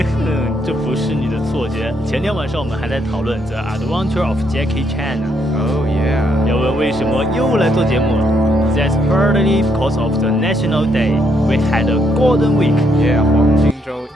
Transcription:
0.00 13.71 D2 medium
0.00 13.71 A2 medium
0.00 0.29 D3 medium
0.00 6.11 A4 soft
0.13 6.35 A3 medium
10.33 13.71 D4 medium
10.52 13.71 A4 medium
10.90 13.71 E5 medium
11.09 13.71 D3 medium
12.68 13.71 F5 medium

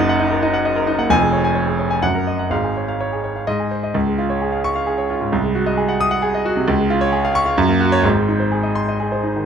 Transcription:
0.00 1.06 F#1 loud
0.00 1.07 F#2 loud
0.00 0.16 D#4 medium
0.00 0.31 A#4 medium
0.00 0.16 D#5 medium
0.00 0.09 F#5 loud
0.09 0.27 F#5 loud
0.20 0.38 D#4 medium
0.20 0.38 D#5 medium
0.31 0.49 A#4 medium
0.42 0.61 D#4 medium
0.42 0.61 D#5 medium
0.54 0.72 F#5 medium
0.65 0.83 D#5 medium
0.76 0.94 A#4 medium
0.87 1.06 D#4 medium
0.87 1.05 D#5 medium
0.99 1.10 A#3 medium
0.99 1.10 F#5 medium
1.09 1.99 F1 loud
1.09 1.99 F2 loud
1.09 1.28 G#5 loud
1.21 1.40 G#4 medium
1.33 1.51 C#5 medium
1.44 1.63 G#5 medium
1.55 1.74 C#5 medium
1.67 1.86 G#4 medium
1.79 1.98 C#5 medium
1.90 2.02 G#5 medium
2.02 2.49 F#2 medium
2.02 2.21 F#5 loud
2.15 2.34 A#4 medium
2.27 2.46 D#5 medium
2.39 2.51 F#5 medium
2.50 3.44 G#1 medium
2.50 3.45 G#2 medium
2.50 2.70 F5 medium
2.64 2.83 G#4 medium
2.77 2.95 C#5 medium
2.88 3.07 F5 medium
3.01 3.19 C#5 medium
3.13 3.31 G#4 medium
3.24 3.43 C#5 medium
3.36 3.47 F5 medium
3.47 3.93 G#2 medium
3.47 3.66 D#5 loud
3.60 3.79 G#4 medium
3.71 3.90 C5 medium
3.83 3.95 D#5 medium
3.94 5.29 C#2 loud
4.07 4.25 G#3 medium
4.18 4.36 F4 medium
4.30 4.48 C#5 medium
4.41 4.60 G#4 medium
4.52 4.71 F5 medium
4.64 4.83 C#6 loud
4.76 4.94 F5 medium
4.87 5.05 G#4 medium
4.98 5.17 C#5 medium
5.10 5.28 F4 medium
5.21 5.33 G#2 medium
5.32 6.63 C2 loud
5.44 5.62 G#3 medium
5.55 5.73 F#4 medium
5.66 5.84 D#5 medium
5.77 5.96 G#4 medium
5.89 6.07 F#5 medium
6.01 6.18 D#6 loud
6.11 6.29 F#5 medium
6.22 6.40 G#4 loud
6.34 6.52 D#5 medium
6.46 6.63 F#4 loud
6.57 6.68 C3 medium
6.68 7.55 C#2 loud
6.78 6.96 G#3 medium
6.90 7.08 F4 medium
7.01 7.19 C#5 loud
7.12 7.30 G#4 medium
7.25 7.42 F5 loud
7.35 7.53 C#6 loud
7.46 7.57 F5 medium
7.58 8.03 F#2 loud
7.69 7.88 A#3 medium
7.80 7.99 F#4 medium
7.92 8.04 C#5 loud
8.03 9.42 G#1 medium
8.03 9.43 G#2 loud
8.16 8.35 G#3 medium
8.28 8.47 D#4 medium
8.40 8.59 C5 medium
8.52 8.71 G#4 medium
8.63 8.83 D#5 medium
8.75 8.95 C6 loud
8.88 9.07 D#5 medium
9.00 9.19 G#4 medium
9.12 9.31 C5 medium
9.23 9.42 D#4 medium
9.36 9.45 D#3 medium

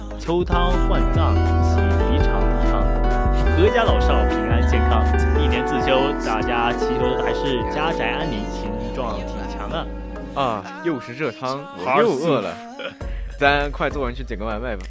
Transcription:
0.52 1.13 E1 loud
0.52 3.84 E3 medium
0.52 3.84 G3 medium
0.52 7.19 B3 medium
0.52 1.42 G4 medium
0.73 0.94 E4 medium
0.94 2.41 E4 medium
1.15 2.01 E2 loud
1.36 1.84 F#4 medium
1.78 2.20 G4 medium
1.99 2.11 G1 loud
1.99 4.19 A4 medium
2.10 2.19 E2 medium
2.20 3.21 E1 loud
2.20 3.10 G4 loud
2.41 2.62 E4 medium
2.63 4.09 E4 medium
3.04 3.52 F#4 medium
3.25 3.47 G1 loud
3.46 3.66 E2 loud
3.46 3.94 G4 medium
3.67 5.72 B4 medium
3.88 4.28 B1 loud
3.88 7.20 F#3 medium
3.88 7.20 D4 medium
3.88 4.72 F#4 medium
4.09 4.29 E4 medium
4.30 5.76 E4 medium
4.51 5.52 D2 loud
4.72 5.20 F#4 medium
5.13 5.62 G4 medium
5.35 6.81 A4 medium
5.56 6.39 F#4 loud
5.76 5.97 E4 medium
5.98 8.59 E4 medium
6.39 8.83 F#4 medium
6.81 9.01 A4 medium
7.02 7.23 B4 medium
7.23 11.00 B2 medium
7.23 11.00 F#3 medium
7.23 11.00 D4 medium
7.23 9.28 B4 medium

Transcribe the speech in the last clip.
秋涛灌藏，洗涤长长，阖家老少平安健康。一年自秋，大家祈求的还是家宅安宁，形状挺强啊。啊，又是热汤，我又饿了。咱快做完去点个外卖吧。